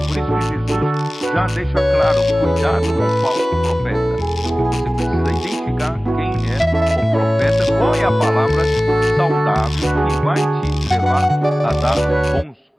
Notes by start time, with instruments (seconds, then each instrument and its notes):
Already playing: fingered electric bass D2
0.14 steel pan D4 F#4 A4
0.28 fingered electric bass A1, steel pan D4 F#4 A4
0.41 short guiro
0.56 fingered electric bass A1
0.68 steel pan D4 F#4 A4, short guiro
0.81 fingered electric bass D3, steel pan D4 F#4 A4
0.94 long guiro
1.21 steel pan D4 F#4 B4, short guiro
1.36 fingered electric bass A1
1.48 short guiro
1.63 fingered electric bass C#2
1.74 steel pan D4 F#4 B4, soprano saxophone C#5
2.02 fingered electric bass A1, long guiro
2.28 steel pan C#4 E4 A4
2.42 fingered electric bass E2, steel pan C#4 E4 G#4, soprano saxophone B4
2.56 soprano saxophone A4, short guiro
2.71 fingered electric bass E2
2.82 steel pan C#4 E4 A4, short guiro
2.95 fingered electric bass A2, steel pan C#4 E4 A4
3.00 soprano saxophone B4
3.09 long guiro
3.35 steel pan C#4 E4 F#4, soprano saxophone B4, short guiro
3.52 fingered electric bass E2
3.63 short guiro
3.79 fingered electric bass B1
3.90 steel pan C#4 E4 A4, soprano saxophone A4
4.18 fingered electric bass E1, soprano saxophone G#4, long guiro
4.27 soprano saxophone G#4
4.36 soprano saxophone G#4
4.43 steel pan B3 E4 G#4, soprano saxophone G#4
4.50 soprano saxophone G#4
4.56 fingered electric bass B1, steel pan B3 E4, soprano saxophone G#4
4.60 steel pan G#4
4.64 soprano saxophone G#4
4.72 soprano saxophone G#4, short guiro
4.78 soprano saxophone G#4
4.86 fingered electric bass B1, soprano saxophone G#4
4.94 soprano saxophone G#4
4.98 steel pan B3 E4 B4, short guiro
5.02 soprano saxophone G#4
5.10 fingered electric bass E2, steel pan B3 E4, soprano saxophone G#4
5.14 steel pan F#4, soprano saxophone G#4
5.24 soprano saxophone G#4, long guiro
5.32 soprano saxophone G#4
5.39 soprano saxophone G#4
5.47 soprano saxophone G#4
5.52 steel pan B3 E4 G#4, soprano saxophone G#4, short guiro
5.62 soprano saxophone G#4
5.67 fingered electric bass B1
5.80 short guiro
5.95 fingered electric bass G#1
6.06 steel pan B3 E4 F#4
6.32 fingered electric bass A1, long guiro
6.60 fingered electric bass E2, soprano saxophone E5
6.67 soprano saxophone E5
6.72 steel pan C#4 E4 A4, soprano saxophone E5
6.82 soprano saxophone E5
6.87 short guiro
6.91 soprano saxophone E5
6.97 soprano saxophone E5
7.02 fingered electric bass A2
7.12 steel pan C#4 E4 A4, soprano saxophone C#5
7.39 fingered electric bass A1, long guiro
7.67 fingered electric bass A1, steel pan C#4 E4 A4
7.81 steel pan C#4 E4 F#4, soprano saxophone B4
7.93 short guiro
8.09 fingered electric bass A2
8.21 steel pan C#4 E4 A4, soprano saxophone A4, short guiro
8.48 fingered electric bass D2, long guiro
8.76 fingered electric bass A1
8.87 steel pan D4 F#4 A4
9.02 short guiro
9.17 fingered electric bass D3
9.29 steel pan D4 F#4 A4
9.56 fingered electric bass D2, long guiro
9.82 fingered electric bass D2, steel pan D4 F#4 B4, short guiro
9.95 steel pan D4 F#4 G#4
10.10 short guiro
10.23 fingered electric bass D3
10.35 steel pan D4 F#4 G#4, short guiro
10.63 fingered electric bass D2, long guiro
10.90 fingered electric bass F#2, soprano saxophone F#5
10.99 steel pan D4 F#4 B4, soprano saxophone F#5
11.06 soprano saxophone F#5
11.14 soprano saxophone F#5, short guiro
11.22 soprano saxophone F#5
11.29 fingered electric bass D3, soprano saxophone F#5
11.41 steel pan D4 F#4 G#4, soprano saxophone D5
11.51 soprano saxophone D5
11.60 soprano saxophone D5
11.67 fingered electric bass D2, soprano saxophone D5, long guiro
11.74 soprano saxophone D5
11.82 soprano saxophone D5
11.90 soprano saxophone D5
11.95 fingered electric bass D2, steel pan D4 F#4 B4, soprano saxophone D5, short guiro
12.09 steel pan D4 F#4 B4, soprano saxophone C#5
12.24 short guiro
12.37 fingered electric bass D#2